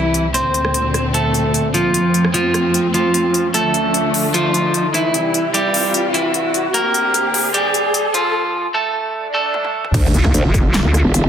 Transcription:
Already playing: string section C2 C3 G3 E4, clean electric guitar E3 E4, riser
0.14 closed hi-hat
0.34 string section D2 A#2 D3 C4, clean electric guitar C4 C5, closed hi-hat
0.54 closed hi-hat
0.65 cross-stick
0.74 closed hi-hat
0.94 cross-stick, closed hi-hat
1.14 clean electric guitar A3 A4, closed hi-hat
1.34 closed hi-hat
1.54 closed hi-hat
1.74 clean electric guitar F3 F4, closed hi-hat
1.94 string section F2 F3 A3 C4, closed hi-hat
2.14 closed hi-hat
2.25 cross-stick
2.34 clean electric guitar F3 F4, closed hi-hat
2.54 cross-stick, closed hi-hat
2.74 closed hi-hat
2.94 clean electric guitar F3 F4, closed hi-hat
3.14 closed hi-hat
3.34 closed hi-hat
3.54 string section D2 D3 A3, clean electric guitar A3 A4, closed hi-hat
3.74 closed hi-hat
3.94 closed hi-hat
4.14 open hi-hat
4.34 clean electric guitar F3 F4, closed hi-hat
4.54 closed hi-hat
4.74 closed hi-hat
4.94 clean electric guitar E3 E4, closed hi-hat
5.14 string section C2 C3 E3 G3, closed hi-hat
5.34 closed hi-hat
5.54 clean electric guitar G3 G4, closed hi-hat
5.74 open hi-hat
5.94 closed hi-hat
6.14 clean electric guitar E3 E4, closed hi-hat
6.34 closed hi-hat
6.54 closed hi-hat
6.74 string section D2 D3 A#3 C4, clean electric guitar A#3 A#4, closed hi-hat
6.94 closed hi-hat
7.14 closed hi-hat
7.34 open hi-hat
7.54 clean electric guitar G3 G4, closed hi-hat
7.74 closed hi-hat
7.94 closed hi-hat
8.14 clean electric guitar F3 F4, closed hi-hat
8.74 clean electric guitar A3 A4
9.14 swell
9.34 clean electric guitar A3 A4
9.54 high tom
9.65 high tom
9.85 mid tom
9.94 wobble bass D2, string section D3 A3 F4 E5, kick, closed hi-hat, crash, impact
10.14 wobble bass D2, closed hi-hat
10.24 kick, cross-stick
10.34 wobble bass D2, closed hi-hat
10.45 wobble bass F1
10.54 kick, cross-stick, closed hi-hat
10.74 snare, clap, closed hi-hat
10.85 wobble bass D2
10.94 cross-stick, closed hi-hat
11.05 wobble bass E1
11.14 closed hi-hat

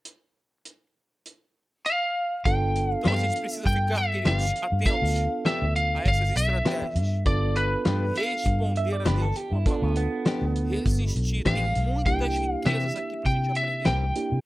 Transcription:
0.05 closed hi-hat
0.65 closed hi-hat
1.26 closed hi-hat
1.86 lead electric guitar F5, closed hi-hat
2.45 fingered electric bass G1, reed electric piano B3 D4 F4 A4, lead electric guitar G5, kick, closed hi-hat
2.76 closed hi-hat
2.93 lead electric guitar F5
3.05 fingered electric bass G2, clean electric guitar F3 B3 D4 G4, lead electric guitar F5, snare, closed hi-hat
3.36 closed hi-hat
3.52 lead electric guitar E5
3.66 fingered electric bass G2, lead electric guitar G5, kick, closed hi-hat
3.96 lead electric guitar E5, closed hi-hat
4.25 fingered electric bass G1, clean electric guitar F3 B3 D4 G4, lead electric guitar E5, snare, closed hi-hat
4.38 lead electric guitar F5
4.56 closed hi-hat
4.72 fingered electric bass G2
4.86 reed electric piano B3 D4 F4 A4, lead electric guitar F5, kick, closed hi-hat
5.02 fingered electric bass D2
5.16 closed hi-hat
5.45 clean electric guitar F3 B3 D4 G4, lead electric guitar E5, snare, closed hi-hat
5.62 fingered electric bass D2
5.76 lead electric guitar F5, closed hi-hat
6.05 fingered electric bass G1, lead electric guitar F5, kick, closed hi-hat
6.36 fingered electric bass B1, lead electric guitar E5, closed hi-hat
6.65 clean electric guitar F3 B3 D4 G4, snare, closed hi-hat
6.82 muted fingered electric bass stroke
6.95 fingered electric bass G2, closed hi-hat
7.26 fingered electric bass G1, reed electric piano B3 D4 F4 A4, lead electric guitar D5, kick, closed hi-hat
7.56 lead electric guitar B4, closed hi-hat
7.85 fingered electric bass G2, clean electric guitar F3 B3 D4 G4, snare, closed hi-hat
8.15 lead electric guitar F5, closed hi-hat
8.46 fingered electric bass G2, kick, closed hi-hat
8.76 clean electric guitar E5, closed hi-hat
8.93 clean electric guitar D5
9.06 fingered electric bass G1, clean electric guitar F3 B3 D4 G4 B4, snare, closed hi-hat
9.22 clean electric guitar A4
9.36 clean electric guitar G4, closed hi-hat
9.52 fingered electric bass G2, clean electric guitar E4
9.66 reed electric piano B3 D4 F4 A4, clean electric guitar D4, kick, closed hi-hat
9.82 fingered electric bass D2, clean electric guitar B3
9.96 clean electric guitar B3, closed hi-hat
10.26 clean electric guitar F3 B3 D4 G4, snare, closed hi-hat
10.42 fingered electric bass D2
10.56 closed hi-hat
10.86 fingered electric bass G1, kick, closed hi-hat
11.16 fingered electric bass B1, closed hi-hat
11.45 fingered electric bass A1, clean electric guitar F3 B3 D4 G4, lead electric guitar F5, kick, snare, closed hi-hat
11.75 fingered electric bass B1, closed hi-hat
12.06 fingered electric bass C2, reed electric piano A#3 D4 E4 G4, lead electric guitar G5, kick, closed hi-hat
12.36 closed hi-hat
12.53 lead electric guitar F5
12.66 fingered electric bass C3, clean electric guitar E3 A#3 C4 G4, lead electric guitar E5, snare, closed hi-hat
12.96 closed hi-hat
13.25 fingered electric bass C3, lead electric guitar G5, kick, closed hi-hat
13.55 lead electric guitar E5, closed hi-hat
13.85 fingered electric bass C2, clean electric guitar E3 A#3 C4 G4, lead electric guitar G5, snare, closed hi-hat
14.16 reed electric piano A#3 D4 E4 G4, closed hi-hat
14.32 fingered electric bass C3

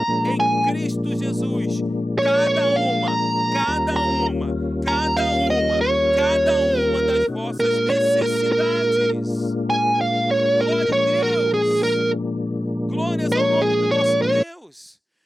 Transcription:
Already playing: lead electric guitar A#5
0.08 tonewheel organ A#2 F3 G#3 A#3 D4
0.40 lead electric guitar G#5
2.19 lead electric guitar C#5
2.47 lead electric guitar C#5
2.76 lead electric guitar F5
3.08 lead electric guitar A#5
3.67 tonewheel organ D#2 G3 A#3 C#4 F4
3.96 lead electric guitar A#5
4.88 lead electric guitar A#5
5.17 lead electric guitar F5
5.50 lead electric guitar D#5
5.81 lead electric guitar C#5
6.81 lead electric guitar A#4
7.27 tonewheel organ B2 A3 C#4 D#4 F#4
7.60 tonewheel organ A#2 G#3 A#3 D4 F4, lead electric guitar A#4
7.90 lead electric guitar C#5
8.22 lead electric guitar A#4
8.52 lead electric guitar A#4
9.70 lead electric guitar G#5
10.01 lead electric guitar F5
10.31 lead electric guitar C#5
10.61 lead electric guitar A#4
10.88 tonewheel organ A#2 F3 G#3 A#3 D4
10.92 lead electric guitar C#5
11.23 lead electric guitar A#4
11.54 lead electric guitar G#4
11.83 lead electric guitar A#4
13.32 lead electric guitar C#5
13.62 lead electric guitar G#4
13.91 lead electric guitar C#5
14.22 lead electric guitar C#5

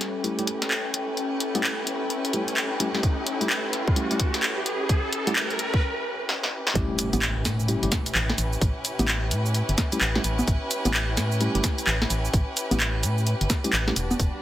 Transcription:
Already playing: analog synth pad G3 C#4 A4 G5, violin section C#4 E4 G4 B4, riser
0.01 snare, closed hi-hat
0.24 tine electric piano G3 A3 C#4 E4 G4, closed hi-hat
0.39 tine electric piano G3 A3 C#4 E4 G4, closed hi-hat
0.47 closed hi-hat
0.62 snare, closed hi-hat
0.71 clap
0.94 closed hi-hat
1.17 closed hi-hat
1.40 closed hi-hat
1.55 tine electric piano G3 A3 C#4 E4 G4, closed hi-hat, high conga
1.64 clap
1.87 closed hi-hat
2.10 closed hi-hat
2.25 closed hi-hat
2.33 tine electric piano G3 A3 C#4 E4 G4, closed hi-hat
2.48 closed hi-hat
2.57 clap
2.80 tine electric piano G3 A3 C#4 E4 G4, closed hi-hat
2.95 tine electric piano G3 A3 C#4 E4 G4, snare
3.03 kick, closed hi-hat
3.27 closed hi-hat
3.41 tine electric piano G3 A3 C#4 E4 G4, closed hi-hat
3.50 clap
3.73 snare, closed hi-hat
3.88 kick
3.96 tine electric piano G3 A3 C#4 E4 G4, closed hi-hat
4.11 tine electric piano G3 A3 C#4 E4 G4, closed hi-hat
4.20 kick, closed hi-hat
4.34 snare, closed hi-hat
4.43 clap
4.66 closed hi-hat
4.89 kick, closed hi-hat
5.13 closed hi-hat
5.27 tine electric piano G3 A3 C#4 E4 G4, closed hi-hat, high conga
5.36 clap
5.50 closed hi-hat
5.59 closed hi-hat
5.74 kick
6.29 snare
6.43 snare
6.52 violin section G4
6.67 snare
6.75 fm bass A1, tine electric piano G3 A3 C#4 E4 G4, violin section C#4 E4 G4 B4, kick, closed hi-hat, impact, shaker
6.99 closed hi-hat, shaker
7.13 fm bass A1, tine electric piano G3 A3 C#4 E4 G4, closed hi-hat, high conga, shaker
7.22 clap, shaker
7.45 fm bass A2, snare, closed hi-hat, shaker
7.60 shaker
7.68 tine electric piano G3 A3 C#4 E4 G4, closed hi-hat, shaker
7.83 fm bass G1, tine electric piano G3 A3 C#4 E4 G4, closed hi-hat
7.92 kick, snare, closed hi-hat, shaker
8.06 closed hi-hat, shaker
8.15 fm bass A1, clap, shaker
8.30 snare
8.38 fm bass A1, closed hi-hat, shaker
8.53 shaker
8.61 fm bass A1, kick, closed hi-hat, shaker
8.85 closed hi-hat, shaker
8.99 fm bass A1, tine electric piano G3 A3 C#4 E4 G4, closed hi-hat, high conga, shaker
9.08 clap, shaker
9.31 fm bass A2, closed hi-hat, shaker
9.46 shaker
9.54 closed hi-hat, shaker
9.69 fm bass G1, closed hi-hat
9.78 kick, snare, closed hi-hat, shaker
9.92 tine electric piano G3 A3 C#4 E4 G4, closed hi-hat, shaker
10.01 fm bass A1, clap, shaker
10.15 tine electric piano G3 A3 C#4 E4 G4, snare
10.24 fm bass A1, closed hi-hat, shaker
10.39 high conga, shaker
10.48 fm bass A1, kick, closed hi-hat, shaker
10.71 closed hi-hat, shaker
10.85 fm bass A1, tine electric piano G3 A3 C#4 E4 G4, closed hi-hat, high conga, shaker
10.94 clap, shaker
11.17 fm bass A2, snare, closed hi-hat, shaker
11.32 shaker
11.40 tine electric piano G3 A3 C#4 E4 G4, closed hi-hat, shaker
11.55 fm bass G1, tine electric piano G3 A3 C#4 E4 G4, closed hi-hat
11.64 kick, snare, closed hi-hat, shaker
11.78 closed hi-hat, shaker
11.87 fm bass A1, clap, shaker
12.02 snare
12.10 fm bass A1, closed hi-hat, shaker
12.25 shaker
12.33 fm bass A1, kick, closed hi-hat, shaker
12.57 closed hi-hat, shaker
12.71 fm bass A1, tine electric piano G3 A3 C#4 E4 G4, closed hi-hat, high conga, shaker
12.80 clap, shaker
13.03 fm bass A2, closed hi-hat, shaker
13.18 shaker
13.27 closed hi-hat, shaker
13.41 fm bass G1, closed hi-hat
13.50 kick, snare, closed hi-hat, shaker
13.64 tine electric piano G3 A3 C#4 E4 G4, closed hi-hat, shaker
13.73 fm bass A1, clap, shaker
13.87 tine electric piano G3 A3 C#4 E4 G4, snare
13.96 fm bass E1, analog synth pad D4, violin section D4 F#4, closed hi-hat, shaker
14.11 analog synth pad G3, high conga, shaker
14.20 fm bass E1, kick, closed hi-hat, shaker
14.30 analog synth pad F#5

